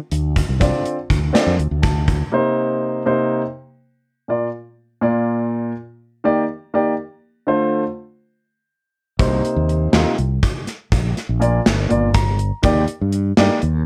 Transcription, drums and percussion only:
0.11 closed hi-hat medium
0.36 kick medium
0.36 closed hi-hat medium
0.61 kick loud
0.61 closed hi-hat medium
0.85 closed hi-hat medium
1.10 kick medium
1.10 closed hi-hat medium
1.35 snare medium
1.35 closed hi-hat medium
1.59 closed hi-hat soft
1.83 kick loud
1.83 snare soft
1.83 closed hi-hat medium
2.08 kick medium
2.08 closed hi-hat medium
9.20 kick loud
9.20 closed hi-hat medium
9.45 closed hi-hat medium
9.69 closed hi-hat medium
9.93 snare loud
9.93 closed hi-hat medium
10.18 closed hi-hat medium
10.43 kick loud
10.43 closed hi-hat medium
10.67 snare soft
10.67 closed hi-hat medium
10.92 kick loud
10.92 closed hi-hat medium
11.17 snare soft
11.17 closed hi-hat medium
11.42 closed hi-hat medium
11.66 snare loud
11.66 closed hi-hat medium
11.90 closed hi-hat medium
12.14 kick loud
12.14 closed hi-hat medium
12.39 closed hi-hat medium
12.63 kick loud
12.63 closed hi-hat medium
12.88 closed hi-hat medium
13.12 closed hi-hat medium
13.37 snare loud
13.37 closed hi-hat medium
13.62 closed hi-hat medium

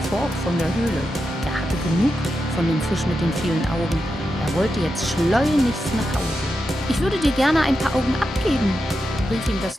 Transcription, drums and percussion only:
0.04 snare loud
0.04 ride loud
0.32 ride medium
0.59 ride medium
0.87 ride medium
1.15 snare loud
1.15 ride medium
1.43 kick medium
1.43 ride medium
1.70 kick loud
1.70 crash loud
2.25 snare loud
3.36 snare loud
3.64 kick medium
3.92 kick loud
4.48 snare loud
5.02 snare medium
5.17 snare medium
5.44 snare medium
5.58 snare medium
5.85 snare loud
6.00 snare loud
6.14 kick loud
6.14 crash loud
6.14 crash medium
6.69 snare loud
6.69 crash medium
6.97 kick medium
7.25 kick loud
7.25 crash medium
7.39 snare soft
7.80 snare loud
7.80 crash medium
8.36 kick loud
8.36 crash medium
8.90 snare loud
8.90 crash medium
9.19 kick medium
9.46 kick loud
9.46 crash medium
9.60 snare soft

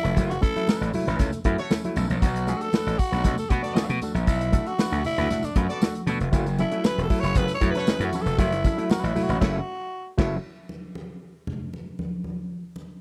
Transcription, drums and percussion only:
0.05 closed hi-hat medium
0.05 tambourine soft
0.16 kick medium
0.16 closed hi-hat medium
0.16 tambourine medium
0.16 muted conga soft
0.31 closed hi-hat medium
0.31 tambourine soft
0.42 kick loud
0.42 closed hi-hat medium
0.42 tambourine soft
0.42 muted conga medium
0.56 closed hi-hat medium
0.67 snare loud
0.67 tambourine medium
0.67 high conga medium
0.83 closed hi-hat medium
0.93 open hi-hat medium
0.93 tambourine medium
0.93 low conga medium
1.07 snare soft
1.07 closed hi-hat soft
1.07 tambourine soft
1.19 kick medium
1.19 snare soft
1.19 closed hi-hat medium
1.19 tambourine medium
1.19 muted conga medium
1.19 low conga medium
1.32 closed hi-hat medium
1.32 tambourine medium
1.44 kick medium
1.44 closed hi-hat medium
1.44 muted conga soft
1.58 closed hi-hat soft
1.71 snare loud
1.71 tambourine medium
1.71 high conga medium
1.84 closed hi-hat medium
1.96 closed hi-hat medium
1.96 tambourine medium
1.96 high conga medium
2.10 closed hi-hat soft
2.10 tambourine soft
2.22 kick medium
2.22 closed hi-hat medium
2.22 tambourine medium
2.22 muted conga soft
2.36 closed hi-hat medium
2.47 closed hi-hat medium
2.47 tambourine soft
2.47 muted conga medium
2.61 closed hi-hat soft
2.73 snare loud
2.73 tambourine medium
2.73 high conga medium
2.88 closed hi-hat medium
2.99 kick medium
2.99 open hi-hat medium
2.99 tambourine medium
3.13 closed hi-hat soft
3.13 tambourine soft
3.24 kick medium
3.24 snare soft
3.24 closed hi-hat medium
3.24 tambourine soft
3.24 muted conga medium
3.24 low conga medium
3.38 closed hi-hat medium
3.38 tambourine medium
3.50 kick medium
3.50 closed hi-hat medium
3.50 muted conga soft
3.50 low conga medium
3.64 closed hi-hat medium
3.64 tambourine soft
3.76 snare loud
3.76 tambourine medium
3.76 high conga medium
3.90 closed hi-hat medium
4.01 closed hi-hat medium
4.01 tambourine medium
4.01 high conga medium
4.16 closed hi-hat medium
4.16 tambourine soft
4.27 kick medium
4.27 closed hi-hat medium
4.27 tambourine medium
4.27 muted conga soft
4.41 closed hi-hat medium
4.53 kick loud
4.53 closed hi-hat medium
4.53 tambourine soft
4.53 muted conga medium
4.66 closed hi-hat soft
4.79 snare loud
4.79 tambourine loud
4.79 high conga medium
4.93 closed hi-hat medium
5.04 open hi-hat medium
5.04 tambourine soft
5.04 low conga medium
5.18 snare soft
5.18 closed hi-hat soft
5.18 tambourine soft
5.30 snare soft
5.30 closed hi-hat medium
5.30 tambourine medium
5.30 muted conga medium
5.30 low conga medium
5.43 closed hi-hat soft
5.43 tambourine medium
5.56 kick medium
5.56 closed hi-hat medium
5.56 muted conga medium
5.69 closed hi-hat medium
5.69 tambourine soft
5.82 snare loud
5.82 tambourine loud
5.82 high conga medium
5.95 closed hi-hat medium
6.07 closed hi-hat medium
6.07 tambourine medium
6.07 high conga medium
6.21 closed hi-hat medium
6.33 kick loud
6.33 closed hi-hat medium
6.33 tambourine medium
6.33 muted conga soft
6.46 closed hi-hat medium
6.46 tambourine soft
6.59 closed hi-hat medium
6.59 tambourine soft
6.59 muted conga medium
6.71 closed hi-hat soft
6.84 snare loud
6.84 tambourine medium
6.84 high conga medium
6.99 closed hi-hat medium
7.10 kick medium
7.10 open hi-hat medium
7.10 tambourine soft
7.23 snare soft
7.23 closed hi-hat medium
7.23 tambourine soft
7.35 kick loud
7.35 closed hi-hat medium
7.35 tambourine medium
7.35 muted conga medium
7.35 low conga medium
7.48 closed hi-hat medium
7.48 tambourine medium
7.61 kick medium
7.61 closed hi-hat medium
7.61 muted conga medium
7.61 low conga medium
7.75 closed hi-hat medium
7.75 tambourine soft
7.87 snare loud
7.87 tambourine medium
7.87 high conga medium
8.01 closed hi-hat medium
8.12 closed hi-hat medium
8.12 tambourine medium
8.12 high conga medium
8.26 closed hi-hat medium
8.26 tambourine soft
8.38 kick loud
8.38 closed hi-hat medium
8.38 tambourine medium
8.38 muted conga soft
8.52 closed hi-hat medium
8.52 tambourine soft
8.64 kick medium
8.64 closed hi-hat medium
8.64 tambourine soft
8.64 muted conga medium
8.79 closed hi-hat soft
8.90 snare loud
8.90 tambourine medium
8.90 high conga medium
9.05 closed hi-hat medium
9.16 open hi-hat medium
9.16 tambourine soft
9.16 low conga medium
9.29 closed hi-hat medium
9.29 tambourine soft
9.42 kick loud
9.42 snare loud
9.42 crash medium
10.19 kick loud
10.19 snare loud
10.19 crash medium
10.44 muted conga soft
10.69 muted conga medium
10.95 high conga medium
11.47 muted conga soft
11.47 low conga medium
11.73 muted conga soft
11.99 high conga medium
12.24 high conga medium
12.76 muted conga soft

